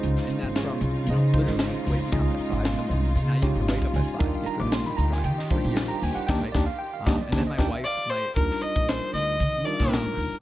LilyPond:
<<
  \new Staff \with { instrumentName = "Violin" } { \time 4/4 \key ees \major \tempo 4 = 116 r1 | r1 | r1 | r2. d''8 c''8 |
bes'8 ees''8 c''8 ees''4 d''8 bes'4 | }
  \new Staff \with { instrumentName = "Tine electric piano" } { \time 4/4 \key ees \major << { r4 <des' f' aes' des''>4 <ees' aes' c'' ees''>4. r8 | r2 r8 des''8 f''8 aes''8 | d''16 f''16 bes''16 d'''16 c'''16 ces'''16 bes''16 aes''16 g''16 ees''16 r8. bes''16 aes''16 ges''16 | g''16 bes'16 d''16 f''16 g''16 f''16 ees''16 d''16 c''16 ees''16 g''16 fes''16 f''8 r8 |
r1 | } \\ { <aes des' ees' f' c''>4. r4 <aes des' ees' f' c''>4. | <aes des' ees' f' ees''>2 r8 <aes des' ees' f' g'>4. | <g d' ees' f' bes'>2 r8 <g d' ees' f' c''>4. | <d' ees' g'>8 <d' ees' g'>8 r8 <d' ees' g'>8 <d' ees' g'>8 <d' ees' g'>8 r4 |
<g d' ees' f' bes'>2 r8 <g d' ees' f' bes'>4. | } >> }
  \new Staff \with { instrumentName = "String section" } { \time 4/4 \key ees \major <des ees' f'>1~ | <des ees' f'>1 | <ees g'>1~ | <ees g'>1 |
r1 | }
  \new Staff \with { instrumentName = "Upright bass" } { \clef bass \time 4/4 \key ees \major des,16 r8 aes,,8 r16 c,8 des8. aes,,8 r16 des,16 r16 | des,16 r8 aes,,8 r16 c,8 des8. aes,,8 r16 des,16 r16 | ees,16 r8 bes,,8 r16 d,8 ees8. bes,,8 r16 ees,16 r16 | ees,16 r16 ees,16 r8. ees,16 r16 ees,16 r16 ees,16 r4 r16 |
ees,16 r8 bes,,8 r16 d,8 ees8. bes,,8 r16 ees,16 r16 | }
  \new DrumStaff \with { instrumentName = "Drums" } \drummode { \time 4/4 hh16 <hh sn>16 hh8 <hh sn>16 hh16 hh8 hh8 <hh bd>16 <hh sn>16 <hh sn>16 hh16 hho16 hh16 | <hh bd>8 hh16 hh16 <hh sn>8 hh16 hh16 hh16 hh16 <hh bd>16 hh16 <hh sn>16 <hh bd>16 hho16 hh16 | <hh bd>16 hh16 hh8 <hh sn>16 hh16 hh16 sn16 hh16 sn16 <hh bd>16 hh16 <hh sn>16 hh16 hho16 hh16 | <bd sn>8 <bd sn>8 r8 <bd sn>8 <bd sn>8 <bd sn>8 r4 |
<hh bd>16 sn16 hh16 bd16 <hh sn>8 <hh sn>8 <hh bd>8 hh16 <bd sn>16 <hh sn>8 hho8 | }
>>